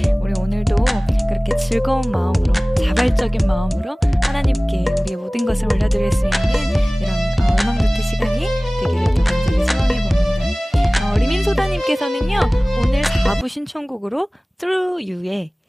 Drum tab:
HH |x--x--x-x--x--xx|x--x--x-x-x---x-|x--x--x-x--x--xx|x--x--x-x-x---o-|
CP |--------x-------|--------x---x---|--------x-------|------------x---|
SD |--------------r-|--------------r-|--------------r-|------r-------r-|
BD |o-----oo--o-----|------oo--o--o--|o-----oo--o-----|------oo--o--o--|

HH |----------------|----------------|----------------|----------------|
CP |--------x-------|--------x---x---|--------x-------|------------x---|
SD |--------------r-|--------------r-|--------------r-|------r-------r-|
BD |o-----oo--o-----|------oo--o--o--|o-----oo--o-----|------oo--o--o--|